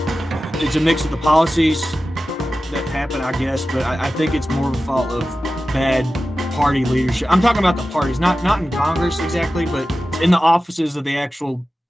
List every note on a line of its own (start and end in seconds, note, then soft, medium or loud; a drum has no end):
0.00 0.38 F2 loud
0.00 0.30 D4 medium
0.00 0.30 F4 medium
0.00 0.30 A#4 loud
0.07 kick medium
0.07 snare medium
0.20 high tom medium
0.31 mid tom medium
0.31 low conga medium
0.43 floor tom medium
0.43 high conga medium
0.53 0.73 A#1 loud
0.53 0.74 D4 medium
0.53 0.75 F4 medium
0.53 0.75 A#4 medium
0.53 kick loud
0.53 crash loud
0.66 cross-stick medium
0.77 1.36 A#1 medium
0.77 closed hi-hat medium
0.89 1.10 D4 medium
0.89 1.10 F4 medium
0.89 1.10 A#4 loud
0.89 cross-stick medium
0.89 closed hi-hat medium
0.89 high conga medium
1.00 kick medium
1.00 closed hi-hat medium
1.23 1.51 D4 medium
1.23 1.52 F4 medium
1.23 1.52 A#4 medium
1.23 closed hi-hat medium
1.23 high conga medium
1.23 low conga medium
1.36 closed hi-hat medium
1.46 2.25 F2 medium
1.46 kick medium
1.46 cross-stick medium
1.46 closed hi-hat medium
1.69 2.05 D4 medium
1.69 2.05 F4 medium
1.69 2.05 A#4 medium
1.69 closed hi-hat medium
1.82 cross-stick medium
1.82 closed hi-hat medium
1.93 kick medium
1.93 closed hi-hat medium
2.05 high conga medium
2.15 cross-stick medium
2.15 closed hi-hat medium
2.15 high conga medium
2.28 2.35 D4 medium
2.28 2.35 F4 medium
2.28 2.35 C5 medium
2.28 closed hi-hat medium
2.28 high conga medium
2.39 2.59 A#1 loud
2.39 2.60 D4 medium
2.39 2.61 F4 medium
2.39 2.61 A#4 medium
2.39 kick loud
2.39 closed hi-hat medium
2.52 cross-stick medium
2.63 3.22 A#1 medium
2.63 closed hi-hat medium
2.74 2.96 D4 medium
2.74 2.96 F4 medium
2.74 2.96 A#4 loud
2.74 cross-stick medium
2.74 closed hi-hat medium
2.74 high conga medium
2.86 kick medium
2.86 closed hi-hat medium
3.09 3.38 D4 medium
3.09 3.38 F4 medium
3.09 3.38 A#4 medium
3.09 closed hi-hat medium
3.22 closed hi-hat medium
3.33 4.12 F2 loud
3.33 kick medium
3.33 cross-stick medium
3.33 closed hi-hat medium
3.56 3.92 D4 medium
3.56 3.92 F4 medium
3.56 3.93 A#4 medium
3.56 closed hi-hat medium
3.69 cross-stick medium
3.69 closed hi-hat medium
3.80 kick medium
3.80 closed hi-hat medium
3.92 high conga medium
4.03 cross-stick medium
4.03 closed hi-hat medium
4.03 high conga medium
4.03 low conga medium
4.14 4.22 D4 medium
4.14 4.22 F4 medium
4.14 4.22 C5 medium
4.14 closed hi-hat medium
4.14 high conga medium
4.26 4.86 D#2 loud
4.26 4.41 A#3 medium
4.26 4.41 D#4 medium
4.26 4.42 G4 medium
4.26 kick loud
4.26 closed hi-hat medium
4.49 4.78 A#3 medium
4.49 4.98 A#3 medium
4.49 4.78 D#4 medium
4.49 4.78 G4 medium
4.49 cross-stick medium
4.49 closed hi-hat medium
4.63 closed hi-hat medium
4.74 kick medium
4.74 closed hi-hat medium
4.96 5.17 A#1 medium
4.96 5.25 A#3 medium
4.96 5.26 D#4 medium
4.96 5.21 F4 medium
4.96 5.26 G4 medium
4.96 closed hi-hat medium
4.96 high conga medium
4.96 low conga medium
5.09 closed hi-hat medium
5.19 6.00 A#1 loud
5.19 5.42 D#4 medium
5.19 kick medium
5.19 closed hi-hat medium
5.43 5.65 A#3 medium
5.43 5.92 D#4 medium
5.43 5.65 D#4 medium
5.43 5.66 G4 medium
5.43 cross-stick medium
5.43 closed hi-hat medium
5.57 closed hi-hat medium
5.57 high conga medium
5.68 kick medium
5.68 cross-stick medium
5.68 closed hi-hat medium
5.80 6.01 A#3 medium
5.80 6.01 D#4 medium
5.80 6.01 G4 medium
5.80 high conga medium
5.89 6.39 D4 loud
5.89 closed hi-hat medium
5.89 low conga medium
6.04 closed hi-hat medium
6.15 6.74 F2 loud
6.15 6.29 A3 medium
6.15 6.30 C4 medium
6.15 6.30 F4 medium
6.15 kick loud
6.15 closed hi-hat medium
6.37 6.66 A3 medium
6.37 6.58 C4 medium
6.37 6.67 C4 medium
6.37 6.67 F4 medium
6.37 cross-stick medium
6.37 closed hi-hat medium
6.51 closed hi-hat medium
6.60 6.85 C4 medium
6.60 kick medium
6.60 closed hi-hat medium
6.84 7.05 C2 medium
6.84 7.28 A3 medium
6.84 7.13 A3 medium
6.84 7.14 C4 medium
6.84 7.14 F4 medium
6.84 closed hi-hat medium
6.84 high conga medium
6.84 low conga medium
6.97 closed hi-hat medium
7.08 7.87 C2 loud
7.08 kick loud
7.08 closed hi-hat medium
7.31 7.53 A3 medium
7.31 7.53 C4 medium
7.31 7.53 G4 medium
7.31 cross-stick medium
7.31 closed hi-hat medium
7.43 closed hi-hat medium
7.43 high conga medium
7.55 kick medium
7.55 cross-stick medium
7.55 closed hi-hat medium
7.67 7.88 A3 medium
7.67 7.89 C4 medium
7.67 7.89 F4 medium
7.67 high conga medium
7.78 closed hi-hat medium
7.78 low conga medium
7.91 closed hi-hat medium
8.01 8.61 A#1 medium
8.01 8.16 A#3 medium
8.01 8.17 D4 medium
8.01 8.17 F4 medium
8.01 kick loud
8.01 closed hi-hat medium
8.25 8.54 A#3 medium
8.25 8.69 D4 loud
8.25 8.54 D4 medium
8.25 8.55 F4 medium
8.25 cross-stick medium
8.25 closed hi-hat medium
8.38 closed hi-hat medium
8.48 kick medium
8.48 closed hi-hat medium
8.71 8.92 F2 medium
8.71 8.94 A#3 medium
8.71 8.95 D4 medium
8.71 8.96 F4 medium
8.71 8.97 G#4 loud
8.71 closed hi-hat medium
8.71 high conga medium
8.71 low conga medium
8.84 closed hi-hat medium
8.95 9.74 D#2 medium
8.95 9.15 A#3 medium
8.95 9.15 D#4 medium
8.95 9.17 G4 medium
8.95 9.15 G4 medium
8.95 kick loud
8.95 closed hi-hat medium
9.18 9.40 A#3 medium
9.18 9.41 D#4 medium
9.18 9.67 G4 medium
9.18 9.41 G4 medium
9.18 cross-stick medium
9.18 closed hi-hat medium
9.31 closed hi-hat medium
9.31 high conga medium
9.43 kick medium
9.43 cross-stick medium
9.43 closed hi-hat medium
9.54 9.76 A#3 medium
9.54 9.76 D#4 medium
9.54 9.76 G4 medium
9.54 high conga medium
9.66 10.15 F4 medium
9.66 closed hi-hat medium
9.66 low conga medium
9.79 closed hi-hat medium
9.89 10.30 F2 medium
9.89 10.04 G#3 medium
9.89 10.04 C4 medium
9.89 10.04 F4 medium
9.89 kick loud
9.89 closed hi-hat medium
10.01 low conga medium
10.12 10.30 G#3 medium
10.12 10.30 C4 medium
10.12 10.30 D#4 medium
10.12 10.30 F4 medium
10.12 cross-stick medium
10.12 closed hi-hat medium
10.12 high conga medium
10.26 closed hi-hat medium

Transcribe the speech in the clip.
it's a mix of the policies that happen, I guess, but I, I think it's more of a fault of bad party leadership. I'm talking about the parties, not not in Congress exactly, but in the offices of the actual